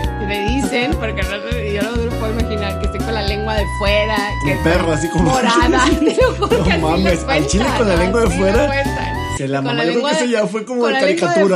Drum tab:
HH |x-x-x-x-x-x-x-o-|x-x-x-x-x-x-x-o-|x-x-x-x-x-x-x-o-|x-x-x-x-x-x-x-o-|
SD |----o------ooo--|-o--o-------o---|-o--o-------oo--|----o------ooo--|
BD |o--o--o-o-o--o--|o--o--o-o-o-----|o--o--o-o-o--o--|o--o--o-o-o-----|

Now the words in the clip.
me dicen, porque no, yo no me lo puedo imaginar, que estoy con la lengua de fuera, Como que perro, así como- morada, te lo juro No mames, al chile con la lengua de fuera, se la mamá, yo creo que eso ya fue como con de la lengua caricatura.